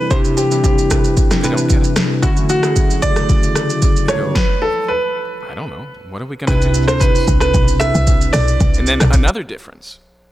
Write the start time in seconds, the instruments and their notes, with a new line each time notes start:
Already playing: synth keys C3 C4 D4 E4 A4 C5 D5, analog synth pad E3 G3 C4 D4 E4, grand piano B4
0.11 synth keys C3 C4 D4 E4 G4, grand piano C5, kick, shaker
0.25 shaker
0.37 grand piano G4, shaker
0.51 synth keys C3 C4 D4 E4 G4, shaker
0.64 grand piano G4, kick, shaker
0.78 shaker
0.90 synth keys C3 C4 D4 E4 B4, kick, cross-stick, shaker
1.04 shaker
1.17 kick, shaker
1.31 cross-stick, snare, shaker
1.43 synth keys C3 C4 D4 E4 B4, shaker
1.58 shaker
1.70 kick, shaker
1.84 shaker
1.96 cross-stick, snare, shaker
2.22 synth keys D3 A3 C#4 E4 F#4, analog synth pad F#3 A3, grand piano F#4, kick, shaker
2.37 shaker
2.49 grand piano F#4, shaker
2.63 synth keys D3 A3 C#4 E4 G#4, cross-stick, shaker
2.76 kick, shaker
2.90 shaker
3.02 synth keys C#3 D3 A3 E4 F#4, grand piano D5, kick, shaker
3.10 synth keys G#4
3.16 cross-stick, shaker
3.29 kick, shaker
3.43 shaker
3.55 cross-stick, shaker
3.70 shaker
3.82 kick, shaker
3.96 shaker
4.08 grand piano C#5, cross-stick, shaker
4.35 grand piano B4, kick, snare
4.62 grand piano A4
4.88 grand piano B4
6.47 log drum bass C2, synth keys C3 C4 D4 D#4 B4, grand piano B4, kick, shaker
6.55 synth keys E4
6.62 shaker
6.74 shaker
6.88 log drum bass D2, grand piano C5, cross-stick, shaker
7.00 grand piano B4, kick, shaker
7.15 shaker
7.28 log drum bass C2, kick, shaker
7.40 grand piano B4, cross-stick, shaker
7.54 log drum bass B1, kick, shaker
7.68 shaker
7.80 synth keys C3 C4 D4 E4 B4, grand piano E5, cross-stick, shaker
7.95 log drum bass C2, shaker
8.07 kick, shaker
8.21 shaker
8.33 log drum bass B1, grand piano D5, cross-stick, open hi-hat, shaker
8.48 shaker
8.60 log drum bass C2, kick, shaker
8.74 shaker
8.87 shaker
9.00 log drum bass B1, cross-stick, shaker
9.13 kick, shaker
9.28 shaker